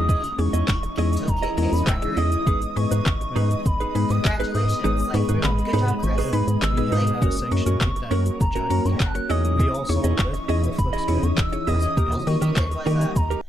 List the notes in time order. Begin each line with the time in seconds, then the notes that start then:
Already playing: E2 E3 G#3 C#4 D#4 E4 G#4 D#5 D#6, downlifter
0.08 E4 G#4 D#5, kick, shaker
0.24 muted clean electric guitar stroke, closed hi-hat, shaker
0.38 E2 G#3 C#4 D#4 E4 G#4 C#6, muted clean electric guitar stroke, open hi-hat, shaker
0.53 E2 E4 G#4 D#5, closed hi-hat, shaker
0.68 E1, kick, snare, clap, shaker
0.83 muted clean electric guitar stroke, closed hi-hat, shaker
0.98 E2 G#3 C#4 D#4 E4 G#4 D#5, open hi-hat, shaker
1.13 muted clean electric guitar stroke, closed hi-hat, shaker
1.28 E1 A#5, muted clean electric guitar stroke, kick, shaker
1.42 E4 G#4 D#5, closed hi-hat, shaker
1.57 E2 G#3 C#4 D#4 E4 G#4 A#4 D#5, open hi-hat, shaker
1.72 E2 B5, closed hi-hat, shaker
1.86 E1 E6, muted clean electric guitar stroke, kick, snare, clap, shaker
2.02 G#3 C#4 D#4 E4 G#4, muted clean electric guitar stroke, closed hi-hat, shaker
2.17 E2 E4 G#4 D#5 D#6, open hi-hat, shaker
2.32 E4 G#4 D#5, closed hi-hat, shaker
2.46 G#1 G#3 B3 D#4 G#4 B4, kick, shaker
2.61 muted clean electric guitar stroke, closed hi-hat, shaker
2.76 G#2 G#3 B3 D#4 G#4 B4 C#6, muted clean electric guitar stroke, open hi-hat, shaker
2.91 G#2 D#4 G#4 B4, closed hi-hat, shaker
3.06 G#1, kick, snare, clap, shaker
3.21 muted clean electric guitar stroke, closed hi-hat, shaker
3.35 G#2 G#3 B3 D#4 G#4 B4, open hi-hat, shaker
3.51 muted clean electric guitar stroke, closed hi-hat, shaker
3.66 G#1 B5, muted clean electric guitar stroke, kick, shaker
3.80 D#4 G#4 B4, closed hi-hat, shaker
3.95 G#2 G#3 B3 D#4 G#4 B4, open hi-hat, shaker
4.10 G#2 D#6, closed hi-hat, shaker
4.24 G#1 F#6, muted clean electric guitar stroke, kick, snare, clap, shaker
4.39 G#3 B3 D#4 G#4 B4, closed hi-hat, shaker
4.54 G#2 D#4 G#4 B4 D#6, open hi-hat, shaker
4.69 muted clean electric guitar stroke, closed hi-hat, shaker
4.84 G#1 G#3 B3 D#4 G#4 B4 C#5, shaker
4.99 muted clean electric guitar stroke, closed hi-hat, shaker
5.14 G#2 G#3 B3 D#4 G#4 B4 C#6, muted clean electric guitar stroke, open hi-hat, shaker
5.29 G#2 D#4 G#4 B4, closed hi-hat, shaker
5.43 G#1 B5, snare, clap, shaker
5.59 muted clean electric guitar stroke, closed hi-hat, shaker
5.73 G#2 G#3 B3 D#4 G#4 B4 C#5, open hi-hat, shaker
5.88 muted clean electric guitar stroke, closed hi-hat, shaker
6.03 G#1 C#6, muted clean electric guitar stroke, shaker
6.18 D#4 G#4 B4, closed hi-hat, shaker
6.33 G#2 G#3 B3 D#4 G#4 B4 B5, open hi-hat, shaker
6.48 G#2, muted clean electric guitar stroke, closed hi-hat, shaker
6.62 G#1 E6, muted clean electric guitar stroke, snare, clap, shaker
6.77 G#3 B3 D#4 G#4 B4, muted clean electric guitar stroke, closed hi-hat, shaker
6.92 G#2 D#4 G#4 B4 D#6, open hi-hat, shaker
7.07 D#4 G#4 B4, closed hi-hat, shaker
7.22 F#1 F#3 A#3 C#4 F#4 A#4 C#5, kick, shaker
7.37 muted clean electric guitar stroke, closed hi-hat, shaker
7.51 F#2 A#3 C#4 F#4 A#4 C#5 C#6, muted clean electric guitar stroke, open hi-hat, shaker
7.66 F#2 C#4 F#4 A#4, closed hi-hat, shaker
7.80 F#1, kick, snare, clap, shaker
7.96 muted clean electric guitar stroke, closed hi-hat, shaker
8.11 F#2 A#3 C#4 F#4 A#4 C#5, open hi-hat, shaker
8.26 muted clean electric guitar stroke, closed hi-hat, shaker
8.41 F#1 A#5, muted clean electric guitar stroke, kick, shaker
8.55 C#4 F#4 A#4, closed hi-hat, shaker
8.70 F#2 A#3 C#4 F#4 A#4 C#5, open hi-hat, shaker
8.85 F#2 C#6, muted clean electric guitar stroke, closed hi-hat, shaker
9.00 F#1 F#6, muted clean electric guitar stroke, kick, snare, clap, shaker
9.15 A#3 C#4 F#4 A#4 C#5, muted clean electric guitar stroke, closed hi-hat, shaker
9.30 E2 E3 C#4 D#4 E4 G#4 C#5 D#5 D#6, open hi-hat, shaker
9.44 E4 G#4 D#5, closed hi-hat, shaker
9.59 E4 G#4 D#5, kick, shaker
9.74 muted clean electric guitar stroke, closed hi-hat, shaker
9.89 E2 C#4 D#4 E4 G#4 C#5 C#6, muted clean electric guitar stroke, open hi-hat, shaker
10.04 E2 E4 G#4 D#5, closed hi-hat, shaker
10.18 E1, kick, snare, clap, shaker
10.34 muted clean electric guitar stroke, closed hi-hat, shaker
10.48 E2 C#4 D#4 E4 G#4 D#5, open hi-hat, shaker
10.63 muted clean electric guitar stroke, closed hi-hat, shaker
10.78 E1 B5, muted clean electric guitar stroke, kick, shaker
10.93 E4 G#4 D#5, closed hi-hat, shaker
11.08 E2 C#4 D#4 E4 G#4 C#5 D#5, open hi-hat, shaker
11.23 E2 C#6, closed hi-hat, shaker
11.37 E1 E6, muted clean electric guitar stroke, kick, snare, clap, shaker
11.52 C#4 D#4 E4 G#4 C#5, muted clean electric guitar stroke, closed hi-hat, shaker
11.67 E2 E4 G#4 D#5 D#6, open hi-hat, shaker
11.82 E4 G#4 D#5, closed hi-hat, shaker
11.97 D#2 G3 A#3 D#4 G4 A#4 D#5, kick, shaker
12.12 muted clean electric guitar stroke, closed hi-hat, shaker
12.27 D#3 A#3 D#4 G4 A#4 D#5 C#6, muted clean electric guitar stroke, open hi-hat, shaker
12.41 D#3 D#4 G4 A#4, closed hi-hat, shaker
12.56 D#2, kick, snare, clap, shaker
12.71 muted clean electric guitar stroke, closed hi-hat, shaker
12.86 D#3 A#3 D#4 G4 A#4 D#5, open hi-hat, shaker
13.01 muted clean electric guitar stroke, closed hi-hat, shaker
13.16 D#2 A#5, muted clean electric guitar stroke, kick, shaker
13.30 D#4 G4 A#4, closed hi-hat, shaker